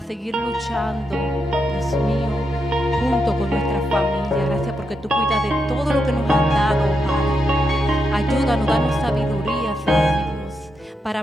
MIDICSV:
0, 0, Header, 1, 7, 480
1, 0, Start_track
1, 0, Key_signature, -5, "major"
1, 0, Tempo, 397351
1, 416, Time_signature, 6, 2, 24, 8
1, 13121, End_track
2, 0, Start_track
2, 0, Title_t, "Violin"
2, 0, Program_c, 0, 40
2, 648, Note_on_c, 0, 82, 49
2, 831, Note_off_c, 0, 82, 0
2, 3531, Note_on_c, 0, 82, 59
2, 3712, Note_off_c, 0, 82, 0
2, 6413, Note_on_c, 0, 85, 65
2, 6594, Note_off_c, 0, 85, 0
2, 7854, Note_on_c, 0, 80, 68
2, 8035, Note_off_c, 0, 80, 0
2, 9292, Note_on_c, 0, 85, 56
2, 9473, Note_off_c, 0, 85, 0
2, 10731, Note_on_c, 0, 80, 52
2, 10912, Note_off_c, 0, 80, 0
2, 11931, Note_on_c, 0, 80, 80
2, 12156, Note_off_c, 0, 80, 0
2, 13121, End_track
3, 0, Start_track
3, 0, Title_t, "Grand piano"
3, 0, Program_c, 1, 0
3, 895, Note_on_c, 1, 77, 51
3, 1207, Note_off_c, 1, 77, 0
3, 1380, Note_on_c, 1, 70, 53
3, 1689, Note_off_c, 1, 70, 0
3, 1856, Note_on_c, 1, 75, 69
3, 2168, Note_off_c, 1, 75, 0
3, 2328, Note_on_c, 1, 73, 56
3, 2645, Note_off_c, 1, 73, 0
3, 3773, Note_on_c, 1, 77, 65
3, 4087, Note_off_c, 1, 77, 0
3, 4254, Note_on_c, 1, 70, 62
3, 4567, Note_off_c, 1, 70, 0
3, 4746, Note_on_c, 1, 75, 87
3, 5051, Note_off_c, 1, 75, 0
3, 5207, Note_on_c, 1, 73, 67
3, 5524, Note_off_c, 1, 73, 0
3, 6170, Note_on_c, 1, 80, 79
3, 6485, Note_off_c, 1, 80, 0
3, 6659, Note_on_c, 1, 84, 65
3, 6968, Note_off_c, 1, 84, 0
3, 7132, Note_on_c, 1, 72, 65
3, 7446, Note_off_c, 1, 72, 0
3, 7621, Note_on_c, 1, 80, 83
3, 7929, Note_off_c, 1, 80, 0
3, 8095, Note_on_c, 1, 75, 61
3, 8407, Note_off_c, 1, 75, 0
3, 8576, Note_on_c, 1, 84, 56
3, 8888, Note_off_c, 1, 84, 0
3, 9046, Note_on_c, 1, 80, 62
3, 9364, Note_off_c, 1, 80, 0
3, 9529, Note_on_c, 1, 84, 56
3, 9845, Note_off_c, 1, 84, 0
3, 10004, Note_on_c, 1, 72, 54
3, 10323, Note_off_c, 1, 72, 0
3, 10478, Note_on_c, 1, 80, 66
3, 10801, Note_off_c, 1, 80, 0
3, 10979, Note_on_c, 1, 75, 52
3, 11288, Note_off_c, 1, 75, 0
3, 11443, Note_on_c, 1, 84, 51
3, 11763, Note_off_c, 1, 84, 0
3, 11923, Note_on_c, 1, 72, 75
3, 12152, Note_off_c, 1, 72, 0
3, 13121, End_track
4, 0, Start_track
4, 0, Title_t, "Clean electric guitar"
4, 0, Program_c, 2, 27
4, 408, Note_on_c, 2, 70, 65
4, 725, Note_off_c, 2, 70, 0
4, 1363, Note_on_c, 2, 61, 51
4, 1683, Note_off_c, 2, 61, 0
4, 1845, Note_on_c, 2, 70, 64
4, 2164, Note_off_c, 2, 70, 0
4, 3287, Note_on_c, 2, 70, 72
4, 3604, Note_off_c, 2, 70, 0
4, 4250, Note_on_c, 2, 61, 59
4, 4565, Note_off_c, 2, 61, 0
4, 4728, Note_on_c, 2, 70, 77
4, 5045, Note_off_c, 2, 70, 0
4, 6173, Note_on_c, 2, 73, 88
4, 6487, Note_off_c, 2, 73, 0
4, 6651, Note_on_c, 2, 63, 64
4, 6966, Note_off_c, 2, 63, 0
4, 7129, Note_on_c, 2, 61, 67
4, 7445, Note_off_c, 2, 61, 0
4, 7610, Note_on_c, 2, 73, 78
4, 7926, Note_off_c, 2, 73, 0
4, 8564, Note_on_c, 2, 73, 58
4, 8884, Note_off_c, 2, 73, 0
4, 9051, Note_on_c, 2, 73, 68
4, 9366, Note_off_c, 2, 73, 0
4, 9527, Note_on_c, 2, 63, 50
4, 9845, Note_off_c, 2, 63, 0
4, 10008, Note_on_c, 2, 61, 52
4, 10325, Note_off_c, 2, 61, 0
4, 10486, Note_on_c, 2, 73, 64
4, 10804, Note_off_c, 2, 73, 0
4, 11448, Note_on_c, 2, 73, 51
4, 11765, Note_off_c, 2, 73, 0
4, 11933, Note_on_c, 2, 63, 79
4, 12157, Note_off_c, 2, 63, 0
4, 13121, End_track
5, 0, Start_track
5, 0, Title_t, "Violin section"
5, 0, Program_c, 3, 48
5, 414, Note_on_c, 3, 65, 59
5, 414, Note_on_c, 3, 70, 57
5, 5886, Note_off_c, 3, 65, 0
5, 5886, Note_off_c, 3, 70, 0
5, 6178, Note_on_c, 3, 63, 73
5, 6179, Note_on_c, 3, 68, 74
5, 11648, Note_off_c, 3, 63, 0
5, 11649, Note_off_c, 3, 68, 0
5, 13121, End_track
6, 0, Start_track
6, 0, Title_t, "Grand piano"
6, 0, Program_c, 4, 0
6, 2327, Note_on_c, 4, 49, 51
6, 2644, Note_off_c, 4, 49, 0
6, 5203, Note_on_c, 4, 49, 64
6, 5523, Note_off_c, 4, 49, 0
6, 7133, Note_on_c, 4, 61, 65
6, 7447, Note_off_c, 4, 61, 0
6, 7603, Note_on_c, 4, 51, 77
6, 7923, Note_off_c, 4, 51, 0
6, 8092, Note_on_c, 4, 49, 60
6, 8406, Note_off_c, 4, 49, 0
6, 10016, Note_on_c, 4, 61, 51
6, 10327, Note_off_c, 4, 61, 0
6, 10491, Note_on_c, 4, 51, 63
6, 10806, Note_off_c, 4, 51, 0
6, 10963, Note_on_c, 4, 49, 53
6, 11283, Note_off_c, 4, 49, 0
6, 11935, Note_on_c, 4, 51, 79
6, 12158, Note_off_c, 4, 51, 0
6, 13121, End_track
7, 0, Start_track
7, 0, Title_t, "Double bass"
7, 0, Program_c, 5, 43
7, 414, Note_on_c, 5, 37, 54
7, 6030, Note_off_c, 5, 37, 0
7, 6179, Note_on_c, 5, 37, 69
7, 11793, Note_off_c, 5, 37, 0
7, 11939, Note_on_c, 5, 37, 62
7, 12160, Note_off_c, 5, 37, 0
7, 13121, End_track
0, 0, End_of_file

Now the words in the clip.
seguir luchando, Dios mío, junto con nuestra familia. Gracias porque tú cuidas de todo lo que nos has dado, Padre. Ayúdanos, danos sabiduría, Señor mi Dios, para